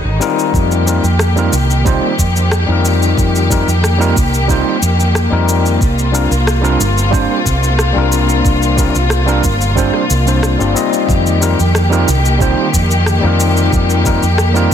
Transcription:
Already playing: D#3 D#4
0.05 G#1
0.20 G3 C4 D#4 F4 A#4, shaker
0.39 shaker
0.54 F2 D#3 A#3 G4, kick, shaker
0.72 shaker
0.86 G3 C4 D#4 F4 A#4, shaker
1.03 F2, shaker
1.19 cross-stick, shaker
1.36 G3 C4 D#4 F4 A#4, shaker
1.53 C2, shaker
1.70 shaker
1.85 G3 C4 D#4 F4 C5, kick, shaker
2.19 F2, kick, shaker
2.36 shaker
2.51 cross-stick, shaker
2.66 F2 G3 C4 D#4
2.70 F4 A#4
2.85 shaker
3.02 shaker
3.18 F2, kick, shaker
3.36 shaker
3.49 G3 C4 D#4 F4 A#4, kick, shaker
3.67 F2, shaker
3.84 cross-stick, shaker
3.98 G3 C4 D#4 F4 A#4, shaker
4.16 C2, kick, shaker
4.34 shaker
4.48 G3 C4 D#4 F4 C5, kick, shaker
4.82 F2, shaker
5.00 shaker
5.15 cross-stick, shaker
5.31 F2 G3 C4 D#4 F4 A#4
5.49 shaker
5.66 shaker
5.80 C2 C3 F4, kick, shaker
5.99 shaker
6.12 G3 C4 D4 F4 A#4, shaker
6.31 C2, shaker
6.47 cross-stick, shaker
6.62 G3 C4 D4 F4 A#4, shaker
6.80 G1, shaker
6.98 shaker
7.11 G3 C4 D4 F4 C5, kick, shaker
7.46 C2, kick, shaker
7.63 shaker
7.79 cross-stick, shaker
7.93 C2 G3 C4 D4
7.97 F4 A#4
8.12 shaker
8.29 shaker
8.45 C2, kick, shaker
8.62 shaker
8.76 G3 C4 D4 F4 A#4, kick, shaker
8.95 C2, shaker
9.10 cross-stick, shaker
9.26 G3 C4 D4 F4 A#4, shaker
9.44 G1, kick, shaker
9.61 shaker
9.75 G3 C4 D4 F4 C5, kick, shaker
9.94 cross-stick
10.10 C2, shaker
10.25 G3 C4 D4 F4 C5, shaker
10.43 cross-stick, shaker
10.58 G1 G3 C4 D4 F4 D5, shaker
10.74 G3 C4 D#4 F4 D#5, shaker
10.93 shaker
11.08 F2 D#3 A#3 G4, kick, shaker
11.26 shaker
11.40 G3 C4 D#4 F4 A#4, shaker
11.59 F2, shaker
11.75 cross-stick, shaker
11.90 G3 C4 D#4 F4 A#4, shaker
12.08 C2, shaker
12.25 shaker
12.39 G3 C4 D#4 F4 C5, kick, shaker
12.73 F2, kick, shaker
12.91 shaker
13.06 cross-stick, shaker
13.21 F2 G3 C4 D#4
13.25 F4 A#4
13.40 shaker
13.57 shaker
13.72 F2, kick, shaker
13.90 shaker
14.04 G3 C4 D#4 F4 A#4, kick, shaker
14.22 F2, shaker
14.38 cross-stick, shaker
14.53 G3 C4 D#4 F4 A#4, shaker

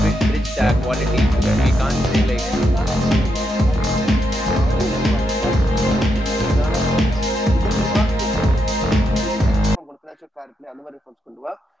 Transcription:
Already playing: D#5
0.11 closed hi-hat
0.21 kick, snare, closed hi-hat
0.35 snare, closed hi-hat
0.45 open hi-hat, ride
0.59 G#1, closed hi-hat
0.69 G#1, kick, closed hi-hat
0.83 closed hi-hat
0.93 open hi-hat, ride
1.07 closed hi-hat
1.18 C2, kick, snare, closed hi-hat
1.32 C2, closed hi-hat
1.42 G#1, open hi-hat, ride
1.56 C2
1.66 F1 G#3 C4 F4 A#4 C5, kick, closed hi-hat, tambourine, crash
1.80 closed hi-hat
1.90 open hi-hat, ride, tambourine
2.04 F1 C6, closed hi-hat, tambourine
2.13 kick, snare, closed hi-hat, tambourine
2.23 G#5
2.28 snare, closed hi-hat
2.38 open hi-hat, ride, tambourine
2.52 D#1, tambourine
2.63 kick, closed hi-hat, tambourine
2.77 F1, closed hi-hat
2.87 open hi-hat, ride, tambourine
3.01 closed hi-hat, tambourine
3.11 kick, snare, closed hi-hat
3.25 closed hi-hat
3.35 open hi-hat, ride, tambourine
3.50 tambourine
3.59 kick, closed hi-hat, tambourine
3.73 F1, closed hi-hat
3.84 open hi-hat, ride, tambourine
3.98 closed hi-hat, tambourine
4.07 kick, snare, closed hi-hat, tambourine
4.22 closed hi-hat
4.32 open hi-hat, ride, tambourine
4.46 F1, closed hi-hat, tambourine
4.56 D#1, kick, closed hi-hat, tambourine
4.70 closed hi-hat
4.80 F1, open hi-hat, ride, tambourine
4.95 closed hi-hat, tambourine
5.05 kick, snare, closed hi-hat, tambourine
5.19 closed hi-hat
5.29 open hi-hat, ride, tambourine
5.42 D#1, tambourine
5.53 F1, kick, closed hi-hat, tambourine
5.67 closed hi-hat
5.77 open hi-hat, ride, tambourine
5.91 F1, tambourine
6.02 kick, snare, closed hi-hat, tambourine
6.16 snare, closed hi-hat
6.22 A#5
6.26 open hi-hat, ride, tambourine
6.40 D#1, tambourine
6.50 kick, closed hi-hat, tambourine
6.64 F1, closed hi-hat
6.74 open hi-hat, ride, tambourine
6.88 closed hi-hat, tambourine
6.98 kick, snare, closed hi-hat, tambourine
7.12 closed hi-hat
7.23 open hi-hat, ride, tambourine
7.36 tambourine
7.46 kick, closed hi-hat, tambourine
7.61 F1, closed hi-hat
7.71 open hi-hat, ride, tambourine
7.84 closed hi-hat, tambourine
7.95 kick, snare, closed hi-hat, tambourine
8.09 closed hi-hat
8.19 open hi-hat, ride, tambourine
8.33 F1, closed hi-hat, tambourine
8.43 D#1, kick, closed hi-hat, tambourine
8.58 closed hi-hat
8.68 open hi-hat, ride, tambourine
8.81 F1, closed hi-hat, tambourine
8.92 kick, snare, closed hi-hat, tambourine
9.06 closed hi-hat
9.16 open hi-hat, ride, tambourine
9.30 tambourine
9.40 G#1 D#4 C5, kick, closed hi-hat, tambourine
9.48 D#5
9.54 closed hi-hat
9.64 open hi-hat, ride, tambourine

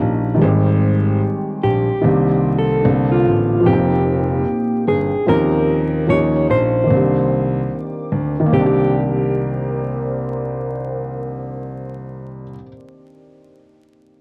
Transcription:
Already playing: F3 A#3 C#4 D#4 G4 D#5 F5 C#6
0.01 A#1
0.34 D#3 G3
0.41 G#1 G#3 C4 G4 G5 C6
0.48 G4
1.63 A#1 G4
2.01 C2 D#3 A#3 C4 D6
2.06 D4 G4
2.58 A4
2.82 C2 D3 A#3 C4
2.87 D4 A4
3.12 F4
3.26 A1
3.60 F3 A#3
3.66 F1 C4 D#4 G4 G5 D#6
3.73 G5
4.88 G1 G#4
5.27 D#2 F3 C4 C#4 G4 A#4 A#5
5.32 D#4 G4
6.07 D#2 F3 A#3 C#4 C#5
6.12 D#4 G4
6.50 A#1 C5
6.84 D#3 A#3
6.90 C2 C4 D4 A#4 D5 D6
6.97 G4
8.12 D2
8.40 D#3
8.46 A#3
8.53 C2 C4 G4 A#4 C5 D5
8.59 D4
8.66 G4

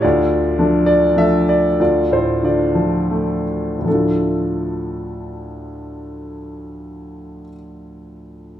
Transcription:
0.02 D2 F4 D5
0.59 F3 A3 D4
0.86 D5
1.16 F3 A3 D4 E5
1.49 D5
1.80 D2 F4 D5
2.11 A2 C5
2.43 D3 F4 D5
2.75 F3
3.11 A3
3.79 D2 A2
3.85 F3 A3 A4
3.91 D4 F4

